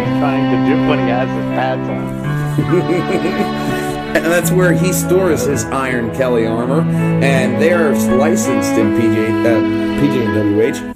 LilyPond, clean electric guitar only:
\new Staff \with { instrumentName = "Clean electric guitar" } { \time 6/8 \key e \mixolydian \tempo 4. = 55 c8 c'8 g8 c'8 e'8 g8 | d8 d'8 a8 d'8 fis'8 a8 | e8 cis'8 a8 e8 gis'8 b8 | r8 a'8 e'8 a'8 cis''8 e'8 |
gis8 e'8 b8 e'8 gis'8 b8 | }